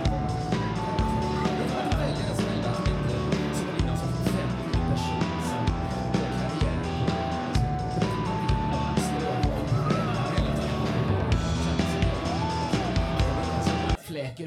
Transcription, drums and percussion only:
0.05 kick loud
0.05 closed hi-hat medium
0.29 closed hi-hat medium
0.41 closed hi-hat medium
0.52 snare loud
0.52 closed hi-hat medium
0.76 closed hi-hat medium
0.99 kick medium
0.99 closed hi-hat medium
1.22 closed hi-hat medium
1.45 snare loud
1.45 closed hi-hat medium
1.58 snare soft
1.69 closed hi-hat medium
1.92 kick loud
1.92 closed hi-hat medium
2.16 closed hi-hat medium
2.39 snare loud
2.39 closed hi-hat medium
2.63 closed hi-hat medium
2.74 closed hi-hat medium
2.86 kick loud
2.86 closed hi-hat medium
3.09 closed hi-hat medium
3.32 snare loud
3.32 closed hi-hat medium
3.56 closed hi-hat medium
3.79 kick medium
3.79 closed hi-hat medium
4.03 closed hi-hat medium
4.15 closed hi-hat medium
4.26 snare loud
4.26 closed hi-hat medium
4.50 closed hi-hat medium
4.73 kick loud
4.73 closed hi-hat medium
4.97 closed hi-hat medium
5.21 snare loud
5.21 closed hi-hat medium
5.44 closed hi-hat medium
5.67 kick loud
5.67 closed hi-hat medium
5.91 closed hi-hat medium
6.14 snare loud
6.14 closed hi-hat medium
6.38 closed hi-hat medium
6.49 closed hi-hat medium
6.61 kick loud
6.61 closed hi-hat medium
6.84 closed hi-hat medium
7.08 snare loud
7.08 closed hi-hat medium
7.32 closed hi-hat medium
7.55 kick loud
7.55 closed hi-hat medium
7.79 closed hi-hat medium
7.91 closed hi-hat medium
8.02 snare loud
8.02 closed hi-hat medium
8.25 closed hi-hat medium
8.49 kick loud
8.49 closed hi-hat medium
8.73 closed hi-hat medium
8.97 snare loud
8.97 closed hi-hat medium
9.20 closed hi-hat medium
9.43 kick loud
9.43 closed hi-hat medium
9.67 closed hi-hat medium
9.90 snare loud
9.90 closed hi-hat medium
10.14 closed hi-hat medium
10.26 closed hi-hat medium
10.37 kick loud
10.37 closed hi-hat medium
10.61 closed hi-hat medium
10.84 snare medium
10.96 high tom medium
11.08 mid tom medium
11.20 floor tom medium
11.32 kick loud
11.32 crash loud
11.44 closed hi-hat soft
11.55 closed hi-hat medium
11.79 snare loud
11.79 closed hi-hat loud
11.91 closed hi-hat soft
12.02 kick medium
12.02 closed hi-hat medium
12.14 closed hi-hat soft
12.25 closed hi-hat medium
12.50 closed hi-hat medium
12.61 closed hi-hat medium
12.73 snare loud
12.73 closed hi-hat loud
12.85 closed hi-hat soft
12.96 kick medium
12.96 closed hi-hat medium
13.19 kick loud
13.19 closed hi-hat loud
13.43 closed hi-hat medium
13.66 snare loud
13.66 closed hi-hat loud
13.78 closed hi-hat medium
13.89 kick medium
13.89 closed hi-hat medium

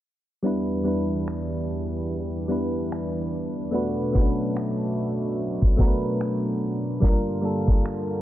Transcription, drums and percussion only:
1.28 finger snap loud
2.92 finger snap medium
4.15 kick medium
4.57 finger snap loud
5.62 kick medium
5.79 kick medium
6.21 finger snap medium
7.02 kick loud
7.68 kick medium
7.86 finger snap loud

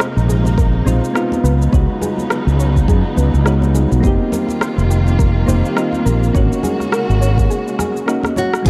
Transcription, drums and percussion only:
0.00 cross-stick loud
0.00 shaker soft
0.18 shaker soft
0.30 shaker medium
0.45 high conga medium
0.45 shaker soft
0.58 kick loud
0.58 shaker soft
0.86 high conga medium
0.86 shaker medium
1.04 shaker soft
1.15 cross-stick medium
1.15 shaker soft
1.32 high conga medium
1.32 shaker soft
1.45 shaker medium
1.62 shaker soft
1.72 kick loud
1.72 high conga medium
1.72 shaker soft
2.02 low conga medium
2.02 shaker medium
2.18 high conga medium
2.18 shaker soft
2.30 cross-stick medium
2.30 shaker soft
2.48 shaker soft
2.60 shaker medium
2.76 kick medium
2.76 high conga medium
2.76 shaker soft
2.88 kick loud
2.88 shaker soft
3.17 high conga medium
3.17 low conga medium
3.17 shaker medium
3.34 shaker soft
3.46 cross-stick medium
3.46 shaker soft
3.62 high conga medium
3.62 shaker soft
3.75 low conga medium
3.75 shaker medium
3.92 shaker soft
4.03 kick loud
4.03 high conga medium
4.03 shaker soft
4.32 low conga medium
4.32 shaker medium
4.49 high conga medium
4.49 shaker soft
4.61 cross-stick medium
4.61 shaker soft
4.79 shaker soft
4.91 shaker medium
5.07 high conga medium
5.07 shaker soft
5.19 kick loud
5.19 shaker soft
5.47 high conga medium
5.47 shaker medium
5.65 shaker soft
5.77 cross-stick medium
5.77 shaker soft
5.93 high conga medium
5.93 shaker soft
6.06 shaker medium
6.23 shaker soft
6.35 kick loud
6.35 high conga medium
6.35 shaker soft
6.52 shaker soft
6.63 low conga medium
6.63 shaker medium
6.80 cross-stick soft
6.80 high conga medium
6.80 shaker soft
6.92 cross-stick medium
6.92 shaker soft
7.10 shaker soft
7.22 shaker medium
7.38 kick medium
7.38 high conga medium
7.38 shaker soft
7.51 shaker soft
7.68 shaker soft
7.79 cross-stick medium
7.79 high conga medium
7.79 low conga medium
7.79 shaker medium
7.97 shaker soft
8.08 cross-stick medium
8.08 shaker soft
8.23 cross-stick medium
8.23 high conga medium
8.23 shaker soft
8.36 low conga medium
8.36 shaker medium
8.54 cross-stick medium
8.54 shaker soft
8.65 kick loud
8.65 closed hi-hat medium
8.65 high conga medium

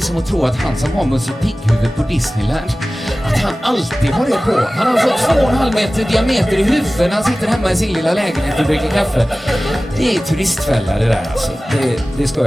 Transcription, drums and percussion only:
0.02 finger snap medium
0.02 kick loud
0.02 cross-stick medium
0.18 shaker medium
0.31 kick loud
0.31 shaker medium
0.46 shaker medium
0.59 clap loud
0.59 mid tom loud
0.59 shaker medium
0.74 shaker medium
0.86 finger snap medium
0.86 kick loud
0.86 cross-stick loud
0.86 shaker medium
1.02 mid tom loud
1.02 shaker medium
1.28 finger snap medium
1.28 cross-stick loud
1.28 shaker soft
1.42 kick medium
1.42 shaker medium
1.57 shaker medium
1.69 finger snap medium
1.69 kick loud
1.69 cross-stick loud
1.69 open hi-hat medium
1.85 finger snap medium
1.85 cross-stick loud
1.85 shaker medium
1.98 kick medium
1.98 shaker medium
2.13 shaker medium
2.24 finger snap medium
2.24 cross-stick medium
2.41 shaker medium
2.53 shaker medium
2.68 shaker medium
2.81 clap loud
2.81 mid tom medium
2.81 shaker medium
2.96 shaker medium
3.08 finger snap medium
3.08 kick loud
3.08 cross-stick loud
3.08 shaker medium
3.24 mid tom loud
3.24 shaker medium
3.50 finger snap medium
3.50 cross-stick loud
3.50 shaker soft
3.64 shaker medium
3.79 shaker medium
3.91 finger snap medium
3.91 kick loud
3.91 cross-stick loud
3.91 clap loud
3.91 open hi-hat medium
3.91 shaker soft
4.07 finger snap medium
4.07 cross-stick loud
4.07 shaker medium
5.30 finger snap medium
5.30 kick loud
5.30 cross-stick loud
5.30 shaker medium
5.46 mid tom loud
5.46 shaker medium
5.72 finger snap medium
5.72 cross-stick loud
5.72 shaker medium
5.86 kick medium
5.86 shaker medium
6.02 shaker medium
6.13 finger snap medium
6.13 kick medium
6.13 cross-stick loud
6.13 open hi-hat medium
6.29 finger snap medium
6.29 cross-stick loud
6.29 shaker medium
6.42 kick medium
6.42 shaker medium
6.57 shaker medium
6.68 finger snap medium
6.68 cross-stick medium
6.85 shaker medium
6.97 shaker medium
7.13 shaker medium
7.25 clap loud
7.25 mid tom medium
7.25 shaker medium
7.41 shaker medium
7.52 finger snap medium
7.52 kick loud
7.52 cross-stick loud
7.52 shaker medium
7.68 mid tom loud
7.68 shaker medium
7.95 finger snap medium
7.95 cross-stick loud
7.95 shaker medium
8.08 shaker medium
8.24 shaker medium
8.35 finger snap medium
8.35 kick medium
8.35 cross-stick loud
8.35 open hi-hat medium
8.51 finger snap medium
8.51 cross-stick medium
8.51 shaker medium
8.64 kick medium
8.64 shaker medium
8.79 shaker medium
8.91 finger snap medium
8.91 kick medium
8.91 cross-stick medium
9.07 shaker medium
9.19 kick loud
9.19 shaker medium
9.35 shaker medium
9.47 clap loud
9.47 mid tom loud
9.47 shaker medium
9.63 shaker medium
9.74 finger snap medium
9.74 kick loud
9.74 cross-stick loud
9.74 shaker medium
9.90 mid tom loud
9.90 shaker medium
10.17 finger snap medium
10.17 cross-stick loud
10.17 shaker medium
10.30 kick medium
10.30 shaker medium
10.46 shaker medium
10.57 finger snap medium
10.57 kick medium
10.57 cross-stick loud
10.57 open hi-hat medium
10.74 finger snap medium
10.74 cross-stick loud
10.74 shaker medium
10.86 kick medium
10.86 shaker medium
11.01 shaker medium
11.13 finger snap medium
11.13 cross-stick medium
11.29 shaker medium
11.42 shaker medium
11.57 shaker medium
11.70 clap loud
11.70 mid tom medium
11.70 shaker medium
11.85 shaker medium
11.97 kick loud
11.97 snare medium
11.97 shaker medium
12.13 shaker medium

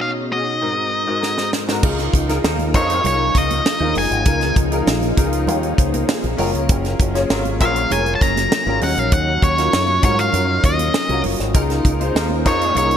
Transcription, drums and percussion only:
1.23 snare medium
1.38 snare medium
1.53 snare medium
1.69 snare medium
1.83 kick loud
1.83 crash loud
1.83 muted conga soft
1.98 snare soft
1.98 closed hi-hat soft
2.14 kick medium
2.14 closed hi-hat medium
2.14 muted conga soft
2.29 snare soft
2.29 closed hi-hat soft
2.44 snare loud
2.59 closed hi-hat soft
2.59 high conga medium
2.74 kick loud
2.74 closed hi-hat medium
2.74 muted conga soft
2.90 closed hi-hat medium
3.04 closed hi-hat medium
3.04 low conga medium
3.35 kick medium
3.35 closed hi-hat medium
3.35 muted conga soft
3.50 closed hi-hat medium
3.50 high conga medium
3.66 snare loud
3.66 muted conga soft
3.66 high conga soft
3.81 high conga medium
3.95 open hi-hat medium
3.95 low conga medium
4.12 closed hi-hat soft
4.25 kick loud
4.25 closed hi-hat medium
4.25 muted conga soft
4.41 snare soft
4.41 closed hi-hat soft
4.56 kick loud
4.56 closed hi-hat medium
4.56 muted conga soft
4.72 closed hi-hat soft
4.87 snare loud
4.87 muted conga soft
5.01 closed hi-hat soft
5.01 high conga medium
5.17 kick medium
5.17 closed hi-hat medium
5.17 muted conga soft
5.33 closed hi-hat medium
5.47 closed hi-hat medium
5.47 muted conga soft
5.47 low conga medium
5.63 closed hi-hat soft
5.78 kick loud
5.78 closed hi-hat medium
5.78 muted conga soft
5.94 closed hi-hat medium
5.94 high conga medium
6.09 snare loud
6.09 muted conga soft
6.09 high conga soft
6.24 closed hi-hat soft
6.24 high conga medium
6.38 open hi-hat medium
6.38 low conga medium
6.55 closed hi-hat soft
6.69 kick loud
6.69 closed hi-hat medium
6.69 muted conga soft
6.85 snare soft
6.85 closed hi-hat soft
7.00 kick loud
7.00 closed hi-hat medium
7.15 snare soft
7.15 closed hi-hat soft
7.30 snare loud
7.45 closed hi-hat soft
7.45 high conga medium
7.60 kick medium
7.60 closed hi-hat medium
7.76 closed hi-hat medium
7.90 closed hi-hat medium
7.90 muted conga soft
7.90 low conga medium
8.06 closed hi-hat soft
8.21 kick medium
8.21 closed hi-hat medium
8.37 snare soft
8.37 closed hi-hat medium
8.37 high conga medium
8.52 snare loud
8.52 muted conga soft
8.52 high conga soft
8.68 high conga medium
8.81 open hi-hat medium
8.81 muted conga soft
8.81 low conga medium
8.97 closed hi-hat medium
9.12 kick loud
9.12 closed hi-hat medium
9.42 kick loud
9.42 closed hi-hat medium
9.58 snare soft
9.58 closed hi-hat soft
9.73 snare loud
9.73 muted conga soft
9.88 high conga medium
10.02 kick loud
10.02 closed hi-hat medium
10.02 low conga medium
10.19 closed hi-hat medium
10.32 closed hi-hat medium
10.32 low conga medium
10.64 kick medium
10.64 closed hi-hat medium
10.79 closed hi-hat medium
10.79 high conga medium
10.94 snare loud
10.94 muted conga soft
10.94 high conga medium
11.09 closed hi-hat soft
11.09 high conga medium
11.24 open hi-hat medium
11.24 muted conga soft
11.24 low conga medium
11.40 snare soft
11.40 closed hi-hat soft
11.54 kick loud
11.54 closed hi-hat loud
11.54 muted conga soft
11.70 snare soft
11.70 closed hi-hat soft
11.85 kick medium
11.85 closed hi-hat medium
12.01 closed hi-hat soft
12.16 snare loud
12.16 muted conga soft
12.30 high conga medium
12.46 kick medium
12.46 closed hi-hat medium
12.61 closed hi-hat medium
12.75 closed hi-hat medium
12.75 low conga medium
12.91 closed hi-hat soft

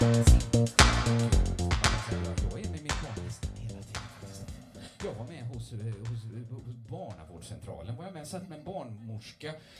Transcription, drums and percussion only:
0.01 closed hi-hat soft
0.14 closed hi-hat soft
0.27 kick loud
0.27 closed hi-hat medium
0.40 closed hi-hat soft
0.53 closed hi-hat medium
0.67 closed hi-hat soft
0.80 kick loud
0.80 clap loud
0.80 closed hi-hat medium
0.93 closed hi-hat soft
1.06 closed hi-hat medium
1.19 closed hi-hat soft
1.32 kick loud
1.32 closed hi-hat medium
1.46 closed hi-hat soft
1.59 closed hi-hat medium
1.72 kick medium
1.72 clap soft
1.72 closed hi-hat soft
1.85 kick loud
1.85 clap loud
1.85 closed hi-hat medium
1.98 closed hi-hat soft
2.11 closed hi-hat soft
2.25 closed hi-hat soft
2.38 kick loud
2.38 closed hi-hat medium
2.51 closed hi-hat soft
2.64 closed hi-hat medium
2.77 closed hi-hat soft
2.90 kick loud
2.90 clap loud
2.90 closed hi-hat medium
3.03 closed hi-hat soft
3.17 closed hi-hat medium
3.30 closed hi-hat soft
3.43 kick loud
3.43 closed hi-hat medium
3.56 closed hi-hat soft
3.69 closed hi-hat medium
3.82 closed hi-hat soft
3.96 kick loud
3.96 clap loud
3.96 closed hi-hat medium
4.09 closed hi-hat soft
4.22 closed hi-hat soft
4.35 closed hi-hat soft
4.48 kick loud
4.48 closed hi-hat medium
4.62 closed hi-hat soft
4.75 closed hi-hat medium
4.88 closed hi-hat soft
5.01 kick loud
5.01 clap loud
5.01 closed hi-hat medium
5.14 closed hi-hat soft
5.27 closed hi-hat medium
5.40 closed hi-hat soft
5.53 kick loud
5.53 closed hi-hat medium
5.67 closed hi-hat soft
5.80 closed hi-hat medium
5.93 kick medium
5.93 clap soft
5.93 closed hi-hat soft
6.06 kick loud
6.06 clap loud
6.06 closed hi-hat medium
6.19 closed hi-hat soft
6.32 closed hi-hat soft
6.45 closed hi-hat soft
6.59 kick loud
6.59 closed hi-hat medium
6.72 closed hi-hat soft
6.85 closed hi-hat medium
6.98 closed hi-hat soft
7.11 kick loud
7.11 clap loud
7.11 closed hi-hat medium
7.24 closed hi-hat soft
7.38 closed hi-hat medium
7.51 closed hi-hat soft

